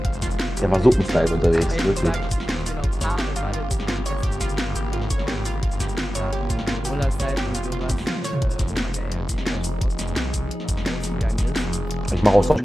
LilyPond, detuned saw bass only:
\new Staff \with { instrumentName = "Detuned saw bass" } { \clef bass \time 4/4 \key f \minor \tempo 4 = 172 f,,4. f,,2~ f,,8 | f,,4. f,,4 f,,8 ees,,4 | g,,4. g,,2~ g,,8 | g,,4. aes,,2~ aes,,8 |
g,,4. g,,2~ g,,8 | g,,4. f,,4. r4 | f,,1 | f,,8 f,,8 c,4 r8 f,,4. |
f,,1 | }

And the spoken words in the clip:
der war Suppenstyle unterwegs, ich, wirklich. sagen, ich, ich, bin auch ein paar mit Walle immer so beim Gäste gehen oder so mitgelaufen. Gerade irgendwie in Corona-Zeit und sowas, äh, wo man ja eher weniger Sport und nach draußen gegangen ist. Ich mache auch sonst